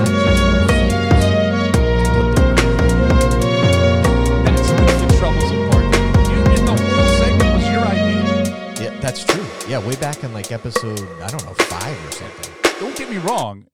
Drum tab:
HH |x--x--x-x--x----|x--x--x-x--x--xx|x--x--x-x--xx-ox|x--x--x-x--x--xx|
CP |----------------|--------x-------|--------------x-|--------x-------|
SD |------r---------|--------o-------|------r-------o-|--------o-------|
BD |----------o-----|o-----o---o--o--|----------o--o--|o-----o---o--o--|

HH |x--x--x---------|x--x--x-x--x--xx|x--x--x-x--xx-ox|x--x--x-x--x--xx|
CP |----------------|--------x-------|--------------x-|--------x-------|
SD |------r---------|--------o-------|------r-------o-|--------o-------|
BD |----------------|----------------|----------------|----------------|